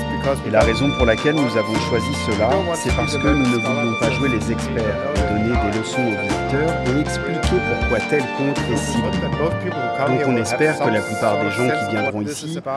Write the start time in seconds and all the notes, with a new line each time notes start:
Already playing: D2 D3 G3 A#3 D4 G4 A#4 A#5
0.05 G3 A#3 D4 A#4
0.23 G3 A#3 D4 A#4 D5, ride
0.60 A#1 A#2 D3 F3 A#3 D4 A#4 D6, kick, clap, ride, shaker
0.80 F3 A#3 D4 A#4
1.00 F4, kick, ride
1.18 F3 A#3 D4 A#4, clap, shaker
1.36 F3 A#3 D4 A#4 C6, ride, shaker
1.74 F2 A#2 D3 F3 A#3 D4 A#4, snare, clap, ride
1.93 F3 A#3 D4 A#4
2.13 D4, ride, shaker
2.31 F3 A#3 D4 A#4, clap, shaker
2.51 F3 A#3 D4 A#4 D5 A#5, clap, ride
2.88 G1 G2 D3 G3 A#3 D4 A#4 D6, kick, clap, ride, shaker
3.07 G3 A#3 D4 A#4
3.27 G4, kick, ride
3.45 G3 A#3 D4 A#4, clap, shaker
3.64 G3 A#3 D4 A#4, ride, shaker
4.03 D2 G2 D3 G3 A#3 D4 A#4, snare, clap, ride
4.22 G3 A#3 D4 A#4
4.41 D4, ride, shaker
4.59 G3 A#3 D4 A#4, clap, shaker
4.78 G3 A#3 D4 A#4 D5, clap, ride
5.17 F1 C3 F3 A3 C4 F4 A4 F5, kick, clap, ride, shaker
5.35 C4 F4 A4
5.55 F4, kick, ride
5.73 C4 F4 A4, clap
5.91 F3 C4 F4 A4 G5, ride, shaker
6.29 C2 F3 C4 F4 A4 F5, snare, clap, ride
6.48 C4 F4 A4
6.68 C4, ride, shaker
6.86 C4 F4 A4, clap
7.05 F3 C4 F4 A4 C5 F5, clap, ride
7.43 G1 G2 D3 G3 A#3 D4 G4 G5, kick, clap, ride, shaker
7.62 G3 A#3 D4 G4, shaker
7.81 G4, kick, ride
8.00 G3 A#3 D4 G4, clap
8.18 G3 A#3 D4 G4 A5, clap, ride, shaker
8.38 clap
8.56 D2 G2 D3 G3 A#3 D4 G4 A#4 A#5, snare, clap
8.76 G3 A#3 D4 G4, snare, clap
8.94 D4, high tom, shaker
9.13 G3 A#3 D4 G4, clap, mid tom
9.32 G3 A#3 D4 G4 D5, mid tom
9.52 floor tom
9.71 D3 F3 A#3 D4 F5
10.09 F4
10.46 D4 G5
10.84 A#4 F5
11.22 D4 F5
11.59 D5
11.97 C3 G3 C4 E4 G5